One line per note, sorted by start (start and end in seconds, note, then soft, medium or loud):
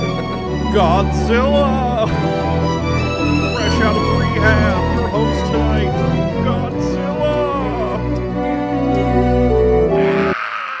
0.00 0.48 E1 soft
0.00 0.48 E2 soft
0.00 0.50 E3 soft
0.00 1.99 F#3 soft
0.00 0.50 A#3 soft
0.00 0.28 C#4 soft
0.00 0.44 C#4 soft
0.00 0.50 E4 soft
0.00 2.00 F#4 soft
0.00 0.44 A#4 soft
0.00 0.50 C#5 soft
0.09 0.50 A#4 soft
0.09 0.48 C#6 medium
0.29 0.50 C#4 soft
0.48 2.01 D2 soft
0.48 1.25 D3 soft
0.48 2.00 D4 soft
0.48 2.00 B4 soft
0.48 0.87 B5 medium
0.68 1.05 D4 soft
0.87 1.64 B4 soft
0.87 1.25 G5 medium
1.07 1.83 D4 soft
1.26 2.05 D3 soft
1.26 1.85 F#5 medium
1.46 2.80 B3 soft
1.66 2.41 B4 soft
1.85 2.22 D4 soft
2.03 2.38 E1 medium
2.03 2.38 E2 medium
2.03 2.22 D3 soft
2.03 3.58 E3 medium
2.03 2.22 D4 soft
2.03 2.21 E4 soft
2.03 2.22 B4 soft
2.03 2.58 G5 medium
2.22 2.43 E3 soft
2.22 2.61 D4 soft
2.22 2.42 E4 soft
2.22 2.42 G4 soft
2.22 2.43 D5 soft
2.42 2.77 E1 medium
2.42 2.77 E2 medium
2.42 2.62 D3 soft
2.42 2.62 D4 soft
2.42 2.62 E4 soft
2.42 3.19 B4 soft
2.42 2.62 B4 soft
2.62 2.82 E3 soft
2.62 3.00 D4 soft
2.62 2.82 E4 soft
2.62 2.81 G4 soft
2.62 2.81 D5 soft
2.62 2.82 B5 medium
2.80 3.16 E1 medium
2.80 3.15 E2 medium
2.80 3.00 D3 soft
2.80 3.61 B3 soft
2.80 3.00 D4 soft
2.80 2.99 E4 medium
2.80 2.99 B4 soft
2.80 3.01 D6 medium
3.01 3.21 E3 soft
3.01 3.38 D4 soft
3.01 3.21 E4 soft
3.01 3.20 G4 soft
3.01 3.20 D5 soft
3.01 3.59 E6 medium
3.19 3.55 E1 medium
3.19 3.54 E2 soft
3.19 3.40 D3 soft
3.19 3.40 D4 soft
3.19 3.39 E4 soft
3.19 3.39 B4 soft
3.19 3.61 B4 soft
3.39 3.59 E3 soft
3.39 3.60 D4 soft
3.39 3.60 E4 soft
3.39 3.59 G4 soft
3.39 3.59 D5 soft
3.57 3.94 E1 medium
3.57 3.93 E2 medium
3.57 4.36 E3 medium
3.57 3.78 E3 soft
3.57 3.78 C#4 medium
3.57 3.76 E4 soft
3.57 3.76 A#4 soft
3.57 3.78 F#6 medium
3.77 3.98 F#3 soft
3.77 3.99 A#3 soft
3.77 4.16 C#4 soft
3.77 3.98 F#4 soft
3.77 3.98 C#5 soft
3.77 4.35 C#6 medium
3.97 4.33 E1 medium
3.97 4.32 E2 medium
3.97 4.18 E3 soft
3.97 4.18 C#4 soft
3.97 4.17 E4 soft
3.97 4.17 A#4 soft
3.97 4.75 A#4 soft
4.17 4.37 F#3 soft
4.17 4.37 A#3 soft
4.17 4.94 C#4 soft
4.17 4.37 F#4 soft
4.17 4.37 C#5 soft
4.36 4.71 E1 medium
4.36 4.71 E2 medium
4.36 5.17 E3 soft
4.36 4.55 E3 soft
4.36 4.55 C#4 soft
4.36 4.55 E4 soft
4.36 4.55 A#4 soft
4.36 4.75 C#6 medium
4.56 4.76 F#3 soft
4.56 5.17 A#3 soft
4.56 4.76 A#3 soft
4.56 4.76 F#4 soft
4.56 4.76 C#5 soft
4.75 5.10 E1 medium
4.75 5.10 E2 medium
4.75 4.95 E3 soft
4.75 4.95 C#4 soft
4.75 4.95 E4 soft
4.75 4.95 A#4 soft
4.75 5.17 A#4 soft
4.75 5.15 A#5 medium
4.93 5.14 F#3 soft
4.93 5.15 A#3 soft
4.93 5.17 C#4 soft
4.93 5.14 F#4 soft
4.93 5.14 C#5 soft
5.13 5.49 D2 medium
5.13 5.49 D2 soft
5.13 5.94 D3 soft
5.13 5.33 D3 soft
5.13 5.32 D4 soft
5.13 5.33 D4 soft
5.13 5.32 B4 soft
5.13 5.54 B5 medium
5.32 5.54 F#3 soft
5.32 5.54 B3 soft
5.32 5.72 D4 soft
5.32 5.53 F#4 soft
5.32 5.53 D5 soft
5.52 5.88 D2 soft
5.52 5.89 D2 medium
5.52 5.74 D3 soft
5.52 5.72 D4 soft
5.52 5.74 D4 soft
5.52 5.73 B4 soft
5.52 5.95 B4 soft
5.52 5.94 F#5 medium
5.71 5.93 F#3 soft
5.71 5.93 B3 soft
5.71 5.95 D4 soft
5.71 5.92 F#4 soft
5.71 5.92 D5 soft
5.91 6.29 E1 medium
5.91 6.28 E2 soft
5.91 6.34 E3 soft
5.91 6.12 E3 soft
5.91 6.12 C4 soft
5.91 6.10 G4 soft
5.91 6.10 C5 soft
5.91 6.13 G5 medium
6.11 6.33 G3 soft
6.11 6.32 E4 soft
6.11 6.33 E4 soft
6.11 6.35 G4 soft
6.11 6.35 C5 soft
6.11 6.32 E5 soft
6.11 6.33 E5 medium
6.31 6.68 F#1 soft
6.31 6.68 F#2 soft
6.31 6.75 F#2 soft
6.31 6.52 A#3 soft
6.31 6.52 C#4 soft
6.31 6.51 A#4 soft
6.31 6.72 C#5 soft
6.51 6.73 F#3 soft
6.51 6.73 A#3 soft
6.51 6.72 F#4 soft
6.51 8.22 F#4 soft
6.51 6.75 A#4 soft
6.51 6.72 C#5 soft
6.71 7.09 B1 soft
6.71 7.08 B2 soft
6.71 8.14 B2 soft
6.71 6.92 D3 soft
6.71 6.91 D4 soft
6.71 6.92 D4 soft
6.71 6.91 B4 soft
6.71 8.11 B4 soft
6.91 7.13 F#3 soft
6.91 7.13 B3 soft
6.91 7.32 D4 soft
6.91 7.12 F#4 soft
6.91 7.13 D5 soft
7.13 7.49 B1 soft
7.13 7.48 B2 soft
7.13 7.33 D3 soft
7.13 7.33 D4 soft
7.13 7.33 B4 soft
7.13 7.92 B4 soft
7.32 7.54 F#3 soft
7.32 7.54 B3 soft
7.32 7.71 D4 soft
7.32 7.52 F#4 soft
7.32 7.52 D5 soft
7.52 7.88 B1 soft
7.52 7.88 B2 soft
7.52 7.72 D3 soft
7.52 9.92 F#3 soft
7.52 7.71 D4 soft
7.52 7.72 D4 soft
7.52 7.72 B4 soft
7.72 7.94 F#3 soft
7.72 7.93 B3 soft
7.72 8.12 D4 soft
7.72 7.92 F#4 soft
7.72 7.93 D5 soft
7.93 8.29 B1 soft
7.93 8.29 B2 soft
7.93 8.14 D3 soft
7.93 8.13 D4 soft
7.93 8.14 D4 soft
7.93 8.27 B4 soft
7.93 8.13 B4 soft
8.12 9.83 B2 soft
8.12 8.33 F#3 soft
8.12 8.32 B3 soft
8.12 8.18 D4 soft
8.12 8.33 F#4 soft
8.12 8.33 D5 soft
8.20 9.85 D4 soft
8.24 9.88 F#4 soft
8.28 9.90 B4 soft
8.32 9.87 B1 soft
8.32 9.86 B3 soft
8.32 9.87 B3 soft
8.32 8.70 D4 medium
8.32 10.33 D5 soft
8.32 9.92 F#5 soft
8.32 9.87 F#5 soft
8.32 9.86 B5 soft
8.72 9.12 C#4 soft
8.72 8.92 E4 medium
8.92 9.01 G4 medium
9.12 9.51 B3 soft
9.12 9.21 F#4 medium
9.31 9.50 B4 medium
9.50 9.90 F#3 soft
9.50 9.89 A4 medium
9.73 10.33 E3 soft
9.77 10.33 C#4 soft
9.82 10.33 E4 soft
9.87 10.33 C#4 soft
9.87 10.28 G4 medium
9.87 10.33 C#5 soft
9.87 10.33 E5 soft
9.87 10.33 G5 soft
9.91 10.33 E2 soft
9.91 10.33 G3 medium
9.91 10.33 C#4 soft
9.91 10.33 E5 soft
10.29 10.33 F#4 medium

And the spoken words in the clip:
Godzilla. Fresh out of rehab, your host do, tonight, do. Godzilla. Do do do do.